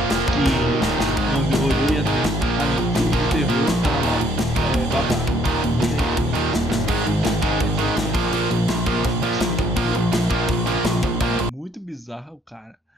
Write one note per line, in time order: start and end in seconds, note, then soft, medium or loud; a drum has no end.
0.10 0.22 F1 loud
0.10 0.26 A#2 medium
0.10 0.27 F3 medium
0.10 0.27 A#3 medium
0.10 snare loud
0.10 crash medium
0.27 0.39 F1 loud
0.27 0.44 A#2 loud
0.27 0.45 F3 medium
0.27 0.45 A#3 medium
0.27 kick loud
0.45 0.68 D#1 loud
0.45 0.79 D#2 loud
0.45 0.80 A#2 loud
0.45 0.80 D#3 loud
0.45 kick loud
0.45 snare medium
0.80 0.93 D#1 loud
0.80 0.97 D#2 medium
0.80 0.98 A#2 medium
0.80 0.98 D#3 medium
0.80 snare medium
0.99 1.17 G1 medium
0.99 1.16 D#2 loud
0.99 1.16 A#2 medium
0.99 1.16 D#3 medium
0.99 snare medium
1.17 1.31 G#1 medium
1.17 1.33 G#2 medium
1.17 1.34 D#3 medium
1.17 1.34 G#3 loud
1.17 kick loud
1.17 crash medium
1.34 1.48 G#1 medium
1.34 1.51 G#2 medium
1.34 1.51 D#3 medium
1.34 crash medium
1.52 1.66 G#1 medium
1.52 1.69 G#2 medium
1.52 1.69 D#3 medium
1.52 snare loud
1.52 crash medium
1.70 1.85 G#1 medium
1.70 1.87 G#2 medium
1.70 1.87 D#3 loud
1.70 1.88 G#3 loud
1.70 kick medium
1.70 crash medium
1.88 2.16 G#1 medium
1.88 2.04 G#2 medium
1.88 2.05 D#3 medium
1.88 kick loud
1.88 crash medium
2.05 2.23 G#2 loud
2.05 2.23 D#3 medium
2.05 2.23 G#3 loud
2.05 crash medium
2.24 2.42 G#1 medium
2.24 2.40 G#2 medium
2.24 2.40 D#3 medium
2.24 snare loud
2.24 crash medium
2.42 2.56 A#1 medium
2.42 2.57 A#2 medium
2.42 2.58 F3 medium
2.42 2.59 A#3 loud
2.42 kick loud
2.42 crash medium
2.59 2.74 A#1 medium
2.59 2.75 A#2 medium
2.59 2.76 F3 loud
2.59 2.77 A#3 medium
2.59 crash medium
2.77 2.91 A#1 medium
2.77 2.93 A#2 medium
2.77 2.93 F3 medium
2.77 crash medium
2.95 3.10 A#1 medium
2.95 3.11 A#2 medium
2.95 3.11 F3 medium
2.95 snare loud
2.95 crash medium
3.12 3.27 A#1 medium
3.12 3.30 A#2 medium
3.12 3.30 F3 loud
3.12 3.30 A#3 loud
3.12 kick medium
3.12 crash medium
3.31 3.45 A#1 medium
3.31 3.47 A#2 medium
3.31 3.47 F3 medium
3.31 kick loud
3.31 crash medium
3.48 3.65 A#2 loud
3.48 3.63 A#2 medium
3.48 3.65 F3 loud
3.48 3.66 A#3 loud
3.48 crash medium
3.66 3.81 A#1 loud
3.66 3.83 A#2 medium
3.66 3.83 F3 medium
3.66 snare loud
3.66 crash medium
3.84 3.99 D#1 medium
3.84 4.01 D#2 medium
3.84 4.02 A#2 medium
3.84 4.02 D#3 loud
3.84 kick loud
3.84 crash medium
4.02 4.17 D#1 medium
4.02 4.19 D#2 loud
4.02 4.19 A#2 medium
4.02 4.20 D#3 loud
4.02 crash loud
4.20 4.34 D#1 loud
4.20 4.36 D#2 medium
4.20 4.37 A#2 medium
4.20 crash medium
4.37 4.52 D#1 medium
4.37 4.54 D#2 medium
4.37 4.54 A#2 medium
4.37 snare loud
4.37 crash medium
4.55 4.70 D#1 medium
4.55 4.72 D#2 loud
4.55 4.73 A#2 loud
4.55 4.73 D#3 loud
4.55 kick medium
4.55 crash medium
4.73 5.02 D#1 medium
4.73 4.90 D#2 medium
4.73 4.90 A#2 medium
4.73 kick loud
4.73 crash medium
4.91 5.08 D#2 medium
4.91 5.08 A#2 loud
4.91 5.09 D#3 loud
4.91 crash medium
5.09 5.23 D#1 medium
5.09 5.26 D#2 medium
5.09 5.26 A#2 medium
5.09 snare loud
5.09 crash medium
5.27 5.42 D#1 loud
5.27 5.43 D#2 medium
5.27 5.44 A#2 medium
5.27 kick medium
5.27 crash medium
5.45 5.60 D#1 medium
5.45 5.62 D#2 medium
5.45 5.62 A#2 medium
5.45 5.62 D#3 medium
5.45 kick loud
5.45 crash medium
5.63 5.78 D#1 medium
5.63 5.79 D#2 medium
5.63 5.79 A#2 medium
5.63 crash medium
5.81 5.96 D#1 medium
5.81 5.97 D#2 medium
5.81 5.97 A#2 medium
5.81 snare loud
5.81 crash medium
5.99 6.13 D#1 medium
5.99 6.15 D#2 medium
5.99 6.16 A#2 medium
5.99 6.16 D#3 loud
5.99 kick loud
5.99 crash medium
6.17 6.31 D#1 medium
6.17 6.33 D#2 medium
6.17 6.33 A#2 medium
6.17 kick loud
6.17 crash medium
6.35 6.52 D#2 loud
6.35 6.49 D#2 medium
6.35 6.51 A#2 loud
6.35 6.52 D#3 loud
6.35 crash medium
6.53 6.67 D#1 loud
6.53 6.69 D#2 medium
6.53 6.69 A#2 medium
6.53 snare medium
6.71 6.85 G1 medium
6.71 6.87 D#2 medium
6.71 6.87 A#2 medium
6.71 snare medium
6.88 7.03 G#1 medium
6.88 7.05 G#2 medium
6.88 7.06 D#3 medium
6.88 7.06 G#3 medium
6.88 kick loud
6.88 crash loud
7.06 7.21 G#1 medium
7.06 7.23 G#2 medium
7.06 7.23 D#3 medium
7.06 crash medium
7.24 7.39 G#1 loud
7.24 7.41 G#2 medium
7.24 7.41 D#3 medium
7.24 snare loud
7.24 crash medium
7.42 7.57 G#1 medium
7.42 7.59 G#2 medium
7.42 7.59 D#3 loud
7.42 7.60 G#3 loud
7.42 kick medium
7.42 crash medium
7.60 7.89 G#1 medium
7.60 7.77 G#2 medium
7.60 7.77 D#3 medium
7.60 kick loud
7.60 crash medium
7.79 7.95 G#2 medium
7.79 7.96 D#3 loud
7.79 7.96 G#3 loud
7.79 crash medium
7.96 8.11 G#1 loud
7.96 8.13 G#2 medium
7.96 8.13 D#3 medium
7.96 snare loud
7.96 crash medium
8.14 8.29 A#1 medium
8.14 8.31 A#2 medium
8.14 8.32 F3 loud
8.14 8.32 A#3 loud
8.14 kick loud
8.14 crash medium
8.32 8.46 A#1 loud
8.32 8.49 A#2 medium
8.32 8.49 F3 loud
8.32 8.50 A#3 loud
8.32 crash medium
8.50 8.64 A#1 medium
8.50 8.66 A#2 medium
8.50 8.67 F3 medium
8.50 crash medium
8.68 8.82 A#1 medium
8.68 8.85 A#2 medium
8.68 8.85 F3 medium
8.68 snare loud
8.68 crash medium
8.86 9.01 A#1 medium
8.86 9.03 A#2 medium
8.86 9.04 F3 loud
8.86 9.04 A#3 loud
8.86 kick medium
8.86 crash medium
9.05 9.19 A#1 medium
9.05 9.21 A#2 medium
9.05 9.21 F3 medium
9.05 kick loud
9.05 crash medium
9.22 9.36 A#2 medium
9.22 9.40 A#2 loud
9.22 9.40 F3 loud
9.22 9.40 A#3 loud
9.22 crash medium
9.40 9.54 A#1 loud
9.40 9.57 A#2 medium
9.40 9.57 F3 medium
9.40 snare loud
9.40 crash medium
9.58 9.73 G#1 medium
9.58 9.75 A#2 medium
9.58 9.75 F3 medium
9.58 kick medium
9.58 crash medium
9.76 9.91 A#1 medium
9.76 9.93 A#2 loud
9.76 9.94 F3 medium
9.76 9.94 A#3 loud
9.76 kick loud
9.76 crash medium
9.94 10.09 A#1 loud
9.94 10.11 A#2 medium
9.94 10.11 F3 medium
9.94 crash medium
10.12 10.27 A#1 loud
10.12 10.29 A#2 medium
10.12 10.29 F3 loud
10.12 snare loud
10.12 crash medium
10.30 10.45 A#1 medium
10.30 10.47 A#2 loud
10.30 10.47 F3 loud
10.30 10.48 A#3 loud
10.30 kick loud
10.30 crash medium
10.48 10.77 A#1 medium
10.48 10.65 A#2 medium
10.48 10.65 F3 medium
10.48 kick loud
10.48 crash medium
10.66 10.83 A#2 loud
10.66 10.84 F3 loud
10.66 10.84 A#3 loud
10.66 crash medium
10.84 10.98 A#1 loud
10.84 11.01 A#2 medium
10.84 11.01 F3 medium
10.84 snare loud
10.84 crash medium
11.03 11.17 A#1 loud
11.03 11.19 A#2 medium
11.03 11.19 F3 medium
11.03 kick medium
11.03 crash medium
11.20 11.35 A#1 medium
11.20 11.37 A#2 medium
11.20 11.38 F3 medium
11.20 11.38 A#3 loud
11.20 kick loud
11.20 crash medium
11.39 11.49 A#1 medium
11.39 11.49 A#2 medium
11.39 11.49 F3 medium
11.39 crash medium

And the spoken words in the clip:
que quando eu olhei ali, ah não, filme de terror, tá lá, é, babá. E aí quando você assiste, você tem essa, essa, essa percepção que, que é um filme muito bizarro, cara.